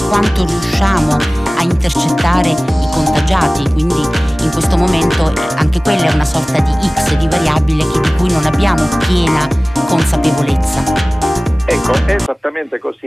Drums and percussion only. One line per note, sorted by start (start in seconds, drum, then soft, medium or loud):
0.00 open hi-hat loud
0.14 closed hi-hat medium
0.14 cabasa medium
0.25 kick loud
0.25 clap loud
0.25 cabasa medium
0.38 closed hi-hat medium
0.38 cabasa soft
0.49 open hi-hat loud
0.62 closed hi-hat medium
0.62 cabasa medium
0.73 kick loud
0.73 cabasa medium
0.87 closed hi-hat soft
0.87 cabasa soft
0.97 open hi-hat loud
1.11 closed hi-hat medium
1.11 cabasa medium
1.22 kick loud
1.22 clap loud
1.22 cabasa medium
1.35 closed hi-hat soft
1.35 cabasa soft
1.46 open hi-hat loud
1.60 closed hi-hat medium
1.60 cabasa medium
1.71 kick loud
1.71 cabasa medium
1.84 closed hi-hat medium
1.84 cabasa soft
1.95 open hi-hat loud
2.09 closed hi-hat medium
2.09 cabasa medium
2.19 kick loud
2.19 clap loud
2.19 cabasa medium
2.33 closed hi-hat medium
2.33 cabasa soft
2.44 open hi-hat loud
2.58 closed hi-hat medium
2.58 cabasa medium
2.68 kick loud
2.68 crash medium
2.68 cabasa medium
2.82 cabasa soft
2.93 open hi-hat loud
3.06 closed hi-hat medium
3.06 cabasa medium
3.17 kick loud
3.17 clap loud
3.17 cabasa medium
3.31 closed hi-hat soft
3.31 cabasa soft
3.41 open hi-hat loud
3.55 closed hi-hat medium
3.55 cabasa medium
3.66 kick loud
3.66 cabasa medium
3.80 closed hi-hat medium
3.80 cabasa soft
3.90 open hi-hat loud
4.04 closed hi-hat medium
4.04 cabasa medium
4.15 kick loud
4.15 clap loud
4.15 cabasa medium
4.28 closed hi-hat medium
4.28 cabasa soft
4.39 open hi-hat loud
4.53 closed hi-hat medium
4.53 cabasa medium
4.63 kick loud
4.63 cabasa medium
4.77 cabasa soft
4.88 open hi-hat loud
5.01 closed hi-hat medium
5.01 cabasa medium
5.12 kick loud
5.12 clap loud
5.12 cabasa soft
5.26 closed hi-hat soft
5.26 cabasa soft
5.36 open hi-hat loud
5.50 closed hi-hat medium
5.50 cabasa medium
5.61 kick loud
5.61 cabasa medium
5.75 closed hi-hat medium
5.75 cabasa soft
5.85 open hi-hat loud
5.99 closed hi-hat medium
5.99 cabasa medium
6.10 kick loud
6.10 clap loud
6.10 cabasa medium
6.23 closed hi-hat medium
6.23 cabasa soft
6.34 open hi-hat loud
6.48 closed hi-hat medium
6.48 cabasa medium
6.59 kick loud
6.59 cabasa medium
6.72 cabasa soft
6.83 open hi-hat loud
6.97 closed hi-hat medium
6.97 cabasa medium
7.07 kick loud
7.07 clap loud
7.07 cabasa medium
7.21 closed hi-hat soft
7.21 cabasa soft
7.32 open hi-hat loud
7.45 closed hi-hat medium
7.45 cabasa medium
7.56 kick loud
7.56 cabasa medium
7.70 closed hi-hat medium
7.70 cabasa soft
7.81 open hi-hat loud
7.94 closed hi-hat medium
7.94 cabasa medium
8.05 kick loud
8.05 clap loud
8.05 cabasa medium
8.19 closed hi-hat medium
8.19 cabasa soft
8.29 open hi-hat loud
8.43 closed hi-hat medium
8.43 cabasa medium
8.54 kick loud
8.54 cabasa medium
8.68 cabasa soft
8.78 open hi-hat loud
8.92 closed hi-hat medium
8.92 cabasa medium
9.03 kick loud
9.03 clap loud
9.03 cabasa medium
9.16 closed hi-hat soft
9.16 cabasa soft
9.27 open hi-hat loud
9.41 closed hi-hat medium
9.41 cabasa medium
9.51 kick loud
9.51 cabasa medium
9.65 closed hi-hat medium
9.65 cabasa soft
9.76 open hi-hat loud
9.89 closed hi-hat medium
9.89 cabasa medium
10.00 kick loud
10.00 clap loud
10.00 cabasa medium
10.13 closed hi-hat soft
10.13 cabasa soft
10.24 open hi-hat loud
10.38 closed hi-hat medium
10.38 cabasa medium
10.48 kick loud
10.48 cabasa medium
10.62 cabasa soft
10.73 open hi-hat loud
10.87 closed hi-hat medium
10.87 cabasa medium
10.97 kick loud
10.97 clap loud
10.97 cabasa medium
11.11 closed hi-hat soft
11.11 cabasa soft
11.22 open hi-hat loud
11.35 closed hi-hat medium
11.35 cabasa medium
11.46 kick loud
11.46 cabasa medium
11.60 closed hi-hat medium
11.60 cabasa soft
11.71 open hi-hat loud
11.84 closed hi-hat medium
11.84 cabasa medium
11.95 kick loud
11.95 clap loud
11.95 cabasa medium
12.09 closed hi-hat soft
12.09 cabasa soft
12.20 open hi-hat loud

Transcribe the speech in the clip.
quanto riusciamo a intercettare i contagiati, quindi in questo momento eh, anche quella è una sorta di X di variabile di cui non abbiamo piena consapevolezza. Ecco, è esattamente così.